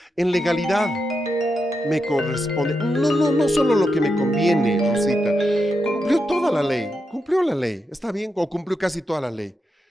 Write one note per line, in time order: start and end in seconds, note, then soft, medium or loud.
0.33 0.64 A#3 medium
0.48 0.94 C5 soft
0.64 1.10 G5 medium
0.80 1.11 A#3 medium
0.95 1.41 C5 medium
1.10 1.55 D#5 medium
1.26 1.57 A#4 medium
1.41 1.87 F5 medium
1.56 2.03 D#5 medium
1.72 2.03 A#4 medium
2.03 2.34 C5 medium
2.19 2.49 D#3 medium
2.34 2.79 F4 medium
2.49 2.96 C5 medium
2.65 2.96 D#3 medium
2.80 3.26 F4 medium
2.95 3.40 G#4 medium
3.10 3.41 D#4 medium
3.25 3.72 A#4 medium
3.41 3.87 G#4 medium
3.57 3.88 D#4 medium
3.72 4.18 G4 medium
3.87 4.18 F4 medium
4.02 4.33 G#3 medium
4.18 4.62 A#4 medium
4.33 4.79 F5 medium
4.49 4.79 G#3 medium
4.64 5.10 A#4 medium
4.79 5.25 D5 medium
4.95 5.25 G#4 medium
5.10 5.56 D#5 medium
5.26 5.71 D5 medium
5.40 5.71 G#4 medium
5.56 6.02 C5 soft
5.71 6.02 A#4 medium
5.86 6.16 C4 medium
6.02 6.46 D5 medium
6.17 6.62 G#5 medium
6.32 6.62 C4 medium
6.48 6.93 D5 medium
6.62 7.06 F5 medium
6.77 7.07 C5 medium
6.92 7.38 G5 medium
7.08 7.53 F5 medium
7.22 7.53 C5 medium
7.38 7.83 D#5 medium
7.53 7.83 D5 medium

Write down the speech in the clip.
legalidad me corresponde. No, no, no solo lo que me conviene, Rosita. Cumplió toda la ley, cumplió la ley, está bien, o cumplió casi toda la ley.